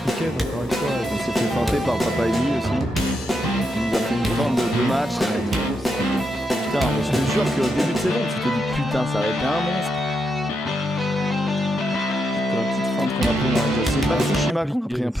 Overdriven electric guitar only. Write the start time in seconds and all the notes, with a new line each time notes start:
2.96 C3 G3 C4
3.44 C3 G3 C4
4.25 A#2 F3 A#3
4.73 A#2 F3 A#3
5.53 C3 G3 C4
6.00 C3 G3 C4
6.80 D3 A3 D4
7.29 D3 A3 D4
8.09 D3 A3 D4
9.21 D3 A3 D4
9.37 D3 A3 D4
10.49 D3 A3 D4
10.64 G2 D3 G3
11.78 G2 D3 G3
11.94 C3 G3 C4
13.06 C3 G3 C4
13.22 D3 A3 D4
14.34 D3 A3 D4